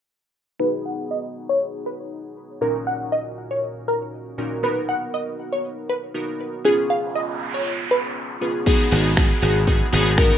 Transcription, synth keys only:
0.59 B3 D#4 F#4 G#4
2.61 A#2 C#4 D#4 F#4 A#4
4.38 A#2 C#4 D#4 F#4 A#4
4.63 B3 D#4 F#4 A#4
6.14 B3 D#4 F#4 A#4
6.65 B3 C#4 F4 G#4
8.41 B3 C#4 F4 G#4
8.66 B3 D#4 F#4 G#4
8.91 B3 D#4 F#4 G#4
9.17 B3 D#4 F#4 G#4
9.42 B3 D#4 F#4 G#4
9.67 B3 D#4 F#4 G#4
9.92 B3 D#4 F#4 G#4
10.18 B3 D#4 F#4 A#4

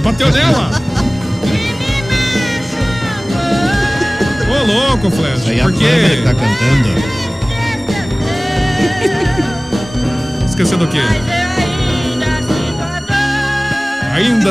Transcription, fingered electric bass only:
0.04 E1
0.74 E1
0.96 E1
1.20 E1
1.41 E1
1.67 C#2
1.88 C2
2.12 C2
2.35 C2
2.57 C2
2.81 C2
3.04 C2
3.27 C2
3.50 D#2
3.74 E1
3.96 E1
4.18 E1
4.43 E1
4.64 B1
4.89 E1
5.11 E1
5.33 C#2
5.58 C2
5.78 C2
6.02 C2
6.26 C3
6.48 C2
6.72 C2
6.95 F#1
7.41 G1
7.64 G1
7.86 G1
8.11 G1
8.33 D2
8.56 G1
8.80 G1
9.04 D2
9.25 B1
9.49 B1
9.72 B1
9.94 B2
10.17 B1
10.41 B1
10.63 D#2
11.10 E1
11.32 E1
11.56 E1
11.79 E1
12.02 B1
12.26 E1
12.47 E1
12.71 B1

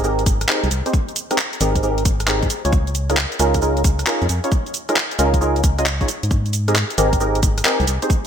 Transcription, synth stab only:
0.04 C4 D#4 G4 G#4 A#4
0.49 C4 D#4 G4 G#4 A#4
0.86 C4 D#4 G4 G#4 C5
1.31 C4 D#4 G4 G#4 A#4
1.61 C4 D#4 G4 G#4 A#4
1.83 C4 D#4 G4 G#4 A#4
2.28 C4 D#4 G4 G#4 A#4
2.65 C#4 D#4 F4 G#4 C#5
3.10 C#4 D#4 F4 G#4 A#4
3.40 C#4 D#4 F4 G#4 A#4
3.62 C#4 D#4 F4 G#4 A#4
4.07 C#4 D#4 F4 G#4 A#4
4.44 C#4 D#4 F4 G#4 C#5
4.89 C#4 D#4 F4 G#4 A#4
5.19 C#4 D#4 F4 G#4 A#4
5.41 C#4 D#4 F4 G#4 A#4
5.78 C#4 D#4 F4 G#4 D#5
6.01 C#4 D#4 F4 G#4 C#5
6.68 C4 D#4 G4 G#4 A#4
6.98 C4 D#4 G4 G#4 A#4
7.20 C4 D#4 G4 G#4 A#4
7.65 C4 D#4 G4 G#4 A#4
8.02 C4 D#4 G4 G#4 C5

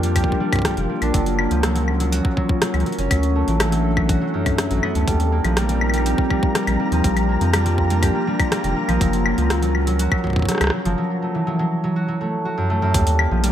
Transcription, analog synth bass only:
Already playing: F2
0.77 F1
1.02 A#1
1.14 F#1
1.51 C#2
2.74 C#2
2.98 F#1
3.11 D2
3.48 A1
4.71 A1
4.95 D2
5.08 D#2
5.44 A#1
6.67 A#1
6.92 D#2
7.04 A#1
7.41 F2
8.64 F1
8.89 A#1
9.01 F#1
9.38 C#2
10.61 C#2
10.85 F#1
12.94 D#2
13.31 A#1

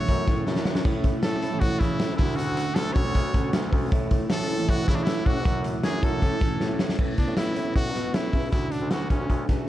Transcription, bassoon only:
0.08 F#2
0.28 A2
0.47 F#2
0.66 F#2
0.85 A2
1.24 A2
1.43 A2
1.61 A2
1.81 C#3
2.00 A2
2.19 D2
2.76 D2
2.96 D2
3.15 D2
3.34 D2
3.53 D2
3.72 D2
3.92 A2
4.29 A2
4.49 A2
4.69 A2
4.88 C#3
5.07 A2
5.26 A2
5.45 F#2
5.83 F#2
6.03 F#2
6.22 A2
6.60 A2
6.80 A2
6.99 A2
7.28 A2
7.37 A2
7.56 A2
7.76 A2
7.94 B2
8.14 A2
8.33 C#2
8.53 D2
8.81 D2
8.91 D2
9.10 D2
9.29 D2
9.49 E2

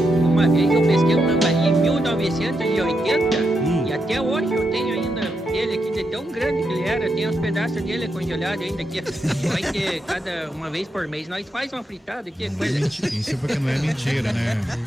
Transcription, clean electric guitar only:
0.70 A4
0.93 B4
1.17 C#5
1.65 D5
2.60 A4
2.84 B4
3.08 A4
3.56 G4
4.51 A4
4.74 B4
4.97 C#5
5.46 A4
6.42 A4
6.65 B4
6.89 A4
7.37 G4
8.32 A4
8.55 B4
8.79 C#5
9.27 D5
10.22 A4
10.46 B4
10.70 A4
11.18 G4
12.13 A4
12.36 B4
12.59 C#5
13.08 A4

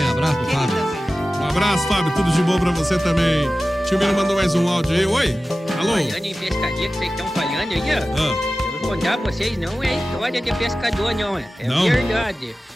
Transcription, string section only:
Already playing: B4 B5
0.26 A4 A5
1.09 G4 G5
1.50 B4 B5
6.51 C5 C6
6.94 A4 A5
7.77 G4 G5
8.19 C5 C6

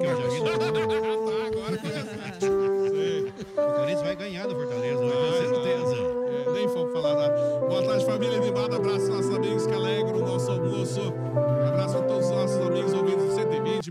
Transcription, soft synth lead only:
Already playing: C5
0.11 B4
0.40 A4
2.42 G4
3.57 D5
4.44 B4
6.46 B4
7.03 D5
7.61 C5
8.19 B4
8.77 G4
9.34 A4
10.21 B4
11.36 D5
11.94 C5
12.80 G4
13.38 A4

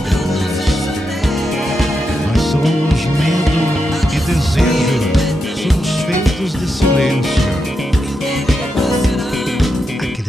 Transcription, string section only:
0.11 D#4 C#5 F#5
1.23 F4 D#5 G#5
2.35 C#4 A#4 F5
4.59 B3 B4
5.01 C#4 C#5
5.85 D#4 D#5
6.12 F#4 F#5
6.82 C#4 C#5
7.24 D#4 D#5
8.21 C#4 C#5
8.47 D#4 D#5
8.62 F4 F5
8.76 C#4 C#5
8.90 B3 B4

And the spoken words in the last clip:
de luz. Nós somos medo e desejo, somos feitos de silêncio. Aquele